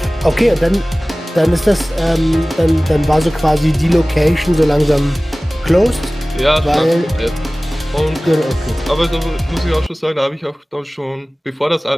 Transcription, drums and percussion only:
0.03 kick, closed hi-hat, ride, shaker
0.14 ride
0.21 kick, closed hi-hat, ride
0.30 snare, shaker
0.39 snare, closed hi-hat, ride, shaker
0.48 snare, closed hi-hat
0.56 closed hi-hat, ride
0.65 closed hi-hat
0.74 closed hi-hat, ride, shaker
0.92 kick, snare, closed hi-hat, ride, shaker
1.01 snare
1.09 snare, closed hi-hat, ride, shaker
1.19 snare
1.27 closed hi-hat, ride
1.36 snare
1.45 kick, closed hi-hat, ride, shaker
1.54 snare
1.63 closed hi-hat, ride, shaker
1.72 snare, closed hi-hat, shaker
1.80 snare, closed hi-hat, ride, shaker
1.89 closed hi-hat, ride
1.98 closed hi-hat, open hi-hat, shaker
2.07 snare, closed hi-hat
2.16 closed hi-hat, ride, shaker
2.33 kick, closed hi-hat, ride, shaker
2.42 shaker
2.50 snare, closed hi-hat, ride, shaker
2.60 kick
2.68 closed hi-hat, ride, shaker
2.78 closed hi-hat
2.86 kick, closed hi-hat, ride, shaker
2.95 ride
3.04 kick, closed hi-hat, ride
3.12 snare, shaker
3.21 snare, closed hi-hat, ride, shaker
3.30 snare, closed hi-hat
3.39 closed hi-hat, ride
3.48 closed hi-hat
3.57 closed hi-hat, ride, shaker
3.74 kick, snare, closed hi-hat, ride, shaker
3.83 snare
3.91 snare, closed hi-hat, ride, shaker
4.01 snare
4.10 closed hi-hat, ride
4.19 snare
4.27 kick, closed hi-hat, ride, shaker
4.36 snare
4.45 closed hi-hat, ride
4.54 snare, shaker
4.62 snare, closed hi-hat, ride, shaker
4.71 closed hi-hat, ride
4.80 closed hi-hat, open hi-hat
4.89 snare, closed hi-hat
4.98 closed hi-hat, ride, shaker
5.15 kick, closed hi-hat, ride, shaker
5.33 snare, closed hi-hat, ride, shaker
5.42 kick
5.50 closed hi-hat, ride
5.68 kick, closed hi-hat, ride, shaker
5.77 ride
5.86 kick, closed hi-hat, ride
5.94 snare, shaker
6.03 snare, closed hi-hat, ride, shaker
6.12 snare, closed hi-hat
6.21 closed hi-hat, ride
6.30 closed hi-hat
6.39 closed hi-hat, ride, shaker
6.56 kick, snare, closed hi-hat, ride, shaker
6.66 snare
6.74 snare, closed hi-hat, ride, shaker
6.83 snare
6.92 closed hi-hat, ride
7.01 ride
7.09 kick, closed hi-hat, ride, shaker
7.18 ride
7.27 closed hi-hat, ride, shaker
7.36 ride, shaker
7.45 snare, closed hi-hat, ride, shaker
7.54 closed hi-hat, ride
7.62 closed hi-hat, open hi-hat
7.72 snare, closed hi-hat
7.80 closed hi-hat, ride, shaker
7.97 kick, closed hi-hat, ride, shaker
8.07 shaker
8.15 snare, closed hi-hat, ride, shaker
8.25 snare, ride
8.33 snare, closed hi-hat, ride, shaker
8.42 snare, closed hi-hat, ride
8.51 kick, closed hi-hat, ride, crash, shaker
8.60 ride
8.69 kick, closed hi-hat, ride
8.78 snare, shaker
8.86 snare, closed hi-hat, ride, shaker
8.95 snare, closed hi-hat
9.04 closed hi-hat, ride
9.13 closed hi-hat
9.21 closed hi-hat, ride, shaker
9.39 kick, snare, closed hi-hat, ride, shaker
9.48 snare
9.57 snare, closed hi-hat, ride, shaker
9.66 snare
9.74 closed hi-hat, ride
9.83 snare

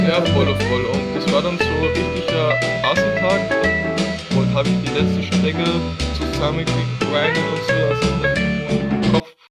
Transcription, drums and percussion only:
0.14 ride
0.26 ride
0.60 hi-hat pedal, ride
0.93 ride
1.27 cross-stick, hi-hat pedal, ride
1.61 ride
1.95 hi-hat pedal, ride
2.16 ride
2.28 ride
2.62 cross-stick, hi-hat pedal, ride
2.96 ride
3.30 hi-hat pedal, ride
3.51 ride
3.63 ride
3.98 cross-stick, hi-hat pedal, ride
4.19 ride
4.31 ride
4.65 hi-hat pedal, ride
4.86 ride
5.32 cross-stick, hi-hat pedal, ride
5.66 ride
6.00 hi-hat pedal, ride
6.21 ride
6.33 ride
6.67 cross-stick, hi-hat pedal, ride
7.01 ride
7.35 hi-hat pedal, ride
7.56 ride
7.68 ride
8.02 cross-stick, hi-hat pedal, ride
8.35 ride
8.69 hi-hat pedal, high tom
8.80 high tom
8.91 high tom
9.02 snare
9.13 snare

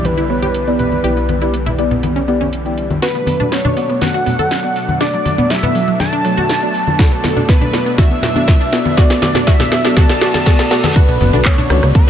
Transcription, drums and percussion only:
0.04 closed hi-hat, high conga
0.18 closed hi-hat
0.42 closed hi-hat, high conga
0.54 closed hi-hat
0.67 closed hi-hat
0.79 closed hi-hat, low conga
0.91 closed hi-hat, high conga
1.04 closed hi-hat
1.17 closed hi-hat
1.29 closed hi-hat, high conga
1.42 closed hi-hat
1.54 closed hi-hat
1.66 closed hi-hat, high conga, low conga
1.78 closed hi-hat
1.91 closed hi-hat, low conga
2.03 closed hi-hat, high conga
2.16 closed hi-hat
2.28 closed hi-hat
2.41 closed hi-hat, high conga
2.53 closed hi-hat
2.66 closed hi-hat
2.78 closed hi-hat
2.90 closed hi-hat, high conga
3.02 snare, closed hi-hat
3.15 closed hi-hat
3.27 open hi-hat, high conga
3.40 closed hi-hat, low conga
3.52 snare, closed hi-hat
3.65 closed hi-hat, high conga, low conga
3.77 open hi-hat
3.90 closed hi-hat
4.01 snare, closed hi-hat, high conga
4.14 closed hi-hat
4.26 open hi-hat, low conga
4.39 closed hi-hat, high conga
4.51 snare, closed hi-hat
4.64 closed hi-hat
4.76 open hi-hat
4.88 closed hi-hat, high conga
5.01 snare, closed hi-hat
5.14 closed hi-hat
5.25 open hi-hat, high conga
5.38 closed hi-hat, low conga
5.50 snare, closed hi-hat
5.63 closed hi-hat, high conga, low conga
5.75 open hi-hat
5.88 closed hi-hat
6.00 snare, closed hi-hat, high conga
6.13 closed hi-hat
6.25 open hi-hat
6.37 closed hi-hat, high conga
6.49 snare, closed hi-hat
6.62 closed hi-hat
6.74 open hi-hat
6.87 closed hi-hat, high conga
6.99 kick, snare, closed hi-hat
7.12 closed hi-hat
7.24 snare, open hi-hat, high conga
7.37 closed hi-hat, low conga
7.49 kick, snare, closed hi-hat
7.61 closed hi-hat, high conga, low conga
7.73 snare, open hi-hat
7.86 closed hi-hat
7.98 kick, snare, closed hi-hat, high conga
8.11 closed hi-hat
8.22 snare, open hi-hat, low conga
8.35 closed hi-hat, high conga
8.48 kick, snare, closed hi-hat
8.61 closed hi-hat
8.73 snare, open hi-hat
8.85 closed hi-hat, high conga
8.97 kick, snare, closed hi-hat
9.10 snare, closed hi-hat
9.22 snare, open hi-hat, high conga
9.34 snare, closed hi-hat, low conga
9.47 kick, snare, closed hi-hat
9.59 snare, closed hi-hat, high conga, low conga
9.72 snare, open hi-hat
9.85 snare, closed hi-hat
9.97 kick, snare, closed hi-hat, high conga
10.09 snare, closed hi-hat
10.21 snare, open hi-hat
10.34 snare, closed hi-hat, high conga
10.46 kick, snare, closed hi-hat
10.59 snare, closed hi-hat
10.71 snare, open hi-hat
10.84 snare, closed hi-hat, high conga
10.96 kick, closed hi-hat, crash
11.09 closed hi-hat
11.21 open hi-hat, high conga
11.33 closed hi-hat, low conga
11.45 kick, clap, closed hi-hat
11.58 closed hi-hat, low conga
11.70 cross-stick, open hi-hat, high conga
11.83 cross-stick, closed hi-hat
11.95 kick, closed hi-hat

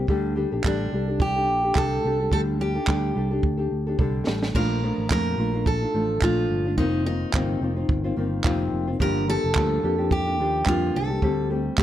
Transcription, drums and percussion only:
0.08 kick
0.64 kick, clap
1.20 kick
1.75 kick, clap
2.32 kick
2.87 kick, clap
3.43 kick
3.99 kick
4.27 snare
4.43 snare
4.55 kick, crash
5.10 kick, clap
5.66 kick
6.22 kick, clap
6.78 kick
7.33 kick, clap
7.89 kick
8.44 kick, clap
9.00 kick
9.55 kick, clap
10.11 kick
10.66 kick, clap
11.22 kick
11.78 kick, clap

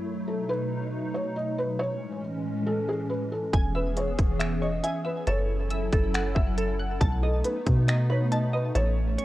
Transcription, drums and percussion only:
3.53 kick, closed hi-hat
3.97 closed hi-hat
4.19 kick, closed hi-hat
4.40 finger snap, closed hi-hat
4.84 closed hi-hat
5.27 closed hi-hat
5.71 closed hi-hat
5.93 kick, closed hi-hat
6.14 finger snap, closed hi-hat
6.36 kick
6.58 closed hi-hat
7.01 kick, closed hi-hat
7.45 closed hi-hat
7.67 kick, closed hi-hat
7.88 finger snap, closed hi-hat
8.32 closed hi-hat
8.75 closed hi-hat
9.19 closed hi-hat

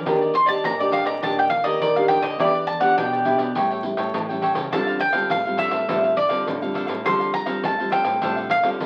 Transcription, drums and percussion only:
0.06 pandeiro
0.22 pandeiro
0.34 pandeiro
0.47 pandeiro
0.64 pandeiro
0.80 pandeiro
0.92 pandeiro
1.06 pandeiro
1.23 pandeiro
1.39 pandeiro
1.50 pandeiro
1.64 pandeiro
1.81 pandeiro
1.97 pandeiro
2.09 pandeiro
2.23 pandeiro
2.39 pandeiro
2.55 pandeiro
2.68 pandeiro
2.80 pandeiro
2.98 pandeiro
3.13 pandeiro
3.25 pandeiro
3.39 pandeiro
3.55 pandeiro
3.71 pandeiro
3.83 pandeiro
3.97 pandeiro
4.14 pandeiro
4.30 pandeiro
4.42 pandeiro
4.55 pandeiro
4.72 pandeiro
4.87 pandeiro
5.00 pandeiro
5.13 pandeiro
5.30 pandeiro
5.46 pandeiro
5.58 pandeiro
5.71 pandeiro
5.89 pandeiro
6.04 pandeiro
6.17 pandeiro
6.30 pandeiro
6.47 pandeiro
6.63 pandeiro
6.75 pandeiro
6.89 pandeiro
7.06 pandeiro
7.21 pandeiro
7.34 pandeiro
7.47 pandeiro
7.64 pandeiro
7.80 pandeiro
7.92 pandeiro
8.05 pandeiro
8.21 pandeiro
8.37 pandeiro
8.50 pandeiro
8.63 pandeiro
8.80 pandeiro

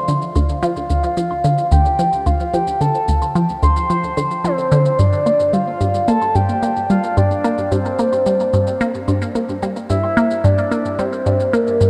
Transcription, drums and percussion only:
0.08 shaker
0.22 shaker
0.35 low woodblock, shaker
0.49 shaker
0.63 shaker
0.76 shaker
0.90 shaker
1.03 shaker
1.17 shaker
1.31 low woodblock
1.44 shaker
1.58 shaker
1.72 shaker
1.85 shaker
1.99 shaker
2.13 shaker
2.26 low woodblock, shaker
2.40 shaker
2.54 shaker
2.67 shaker
2.81 shaker
2.95 shaker
3.08 shaker
3.22 low woodblock, shaker
3.36 shaker
3.49 shaker
3.63 shaker
3.76 shaker
3.90 shaker
4.04 shaker
4.17 low woodblock, shaker
4.31 shaker
4.45 shaker
4.58 shaker
4.72 shaker
4.85 shaker
4.99 shaker
5.13 shaker
5.26 low woodblock, shaker
5.40 shaker
5.53 shaker
5.81 shaker
5.94 shaker
6.08 shaker
6.22 low woodblock, shaker
6.35 shaker
6.49 shaker
6.63 shaker
6.76 shaker
6.90 shaker
7.03 shaker
7.17 low woodblock, shaker
7.31 shaker
7.44 shaker
7.58 shaker
7.72 shaker
7.85 shaker
7.99 shaker
8.13 low woodblock, shaker
8.26 shaker
8.40 shaker
8.53 shaker
8.67 shaker
8.81 shaker
8.94 shaker
9.08 low woodblock, shaker
9.22 shaker
9.35 shaker
9.49 shaker
9.63 shaker
9.76 shaker
9.90 shaker
10.04 low woodblock
10.17 shaker
10.31 shaker
10.44 shaker
10.58 shaker
10.72 shaker
10.85 shaker
10.99 low woodblock, shaker
11.13 shaker
11.26 shaker
11.40 shaker
11.54 shaker
11.67 shaker
11.81 shaker

